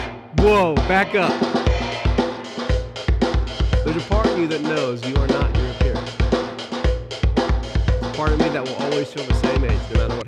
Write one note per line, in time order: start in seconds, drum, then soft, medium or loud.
0.38 kick loud
0.38 snare loud
0.76 kick loud
0.76 snare loud
0.76 crash medium
1.28 snare medium
1.41 snare loud
1.54 snare medium
1.66 kick loud
1.66 crash loud
1.66 cowbell medium
1.80 snare soft
1.92 closed hi-hat medium
2.05 kick medium
2.05 snare soft
2.18 snare medium
2.18 closed hi-hat medium
2.18 cowbell medium
2.44 open hi-hat medium
2.57 snare soft
2.69 kick medium
2.69 closed hi-hat medium
2.69 cowbell medium
2.96 closed hi-hat medium
3.08 kick loud
3.21 snare loud
3.21 closed hi-hat loud
3.21 cowbell medium
3.34 kick medium
3.47 open hi-hat medium
3.60 kick medium
3.73 kick loud
3.73 closed hi-hat loud
3.73 cowbell medium
3.86 snare soft
3.99 closed hi-hat medium
4.12 kick medium
4.12 snare soft
4.12 closed hi-hat medium
4.24 snare medium
4.24 closed hi-hat medium
4.24 cowbell medium
4.51 closed hi-hat medium
4.64 snare soft
4.64 closed hi-hat medium
4.76 closed hi-hat loud
4.76 cowbell medium
5.02 closed hi-hat medium
5.15 kick loud
5.15 snare soft
5.29 snare loud
5.29 closed hi-hat loud
5.29 cowbell medium
5.42 kick medium
5.54 kick medium
5.54 snare soft
5.54 open hi-hat medium
5.80 kick loud
5.80 closed hi-hat loud
5.80 cowbell medium
5.94 snare soft
6.06 closed hi-hat medium
6.19 kick medium
6.19 snare soft
6.19 closed hi-hat medium
6.32 snare medium
6.32 closed hi-hat medium
6.32 cowbell medium
6.58 closed hi-hat medium
6.71 snare soft
6.71 closed hi-hat soft
6.84 kick medium
6.84 closed hi-hat medium
6.84 cowbell medium
7.10 closed hi-hat medium
7.23 kick loud
7.37 snare loud
7.37 closed hi-hat loud
7.37 cowbell medium
7.49 kick medium
7.63 open hi-hat medium
7.75 kick medium
7.88 kick loud
7.88 closed hi-hat loud
7.88 cowbell medium
8.01 snare soft
8.13 closed hi-hat medium
8.27 kick medium
8.27 snare soft
8.27 closed hi-hat medium
8.39 snare medium
8.39 closed hi-hat medium
8.39 cowbell loud
8.65 closed hi-hat medium
8.79 snare soft
8.79 closed hi-hat soft
8.91 closed hi-hat loud
8.91 cowbell medium
9.17 closed hi-hat medium
9.30 kick loud
9.30 snare soft
9.43 snare loud
9.43 closed hi-hat loud
9.43 cowbell medium
9.56 kick loud
9.69 kick loud
9.69 snare soft
9.69 open hi-hat medium
9.95 kick loud
9.95 closed hi-hat loud
9.95 cowbell medium
10.08 snare soft